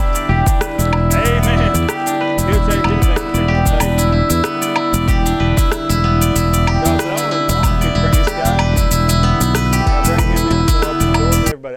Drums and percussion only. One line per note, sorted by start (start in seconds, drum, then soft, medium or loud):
0.15 shaker soft
0.46 kick loud
0.46 shaker medium
0.61 cross-stick loud
0.61 shaker medium
0.79 shaker soft
0.93 low woodblock medium
1.11 shaker medium
1.25 shaker medium
1.43 shaker soft
1.75 shaker medium
1.89 cross-stick medium
1.89 low woodblock medium
1.89 shaker medium
2.07 shaker soft
2.39 shaker medium
2.52 kick loud
2.52 shaker medium
2.71 shaker soft
2.84 low woodblock medium
3.02 kick loud
3.02 shaker medium
3.16 cross-stick loud
3.16 shaker medium
3.35 shaker soft
3.66 kick medium
3.66 shaker medium
3.80 low woodblock medium
3.80 shaker medium
3.99 shaker soft
4.30 shaker medium
4.44 cross-stick loud
4.44 shaker soft
4.62 shaker soft
4.76 low woodblock medium
4.94 shaker medium
5.08 kick loud
5.08 shaker medium
5.26 shaker soft
5.57 kick loud
5.57 shaker medium
5.72 cross-stick loud
5.72 low woodblock medium
5.72 shaker medium
5.90 shaker soft
6.22 shaker medium
6.36 shaker medium
6.54 shaker soft
6.67 low woodblock medium
6.86 shaker medium
6.99 cross-stick loud
6.99 shaker medium
7.18 shaker soft
7.49 shaker medium
7.63 kick loud
7.63 low woodblock medium
7.63 shaker soft
7.82 shaker soft
8.13 kick loud
8.13 shaker medium
8.27 cross-stick loud
8.27 shaker medium
8.45 shaker soft
8.59 low woodblock medium
8.76 kick medium
8.76 shaker medium
8.91 shaker medium
9.09 shaker soft
9.41 shaker medium
9.55 cross-stick medium
9.55 low woodblock medium
9.55 shaker medium
9.73 shaker soft
9.86 kick medium
10.05 shaker medium
10.18 kick loud
10.18 low woodblock medium
10.18 shaker medium
10.37 shaker soft
10.68 kick loud
10.68 shaker medium
10.82 cross-stick medium
10.82 shaker medium
11.01 shaker soft
11.14 low woodblock medium
11.33 shaker medium
11.47 shaker medium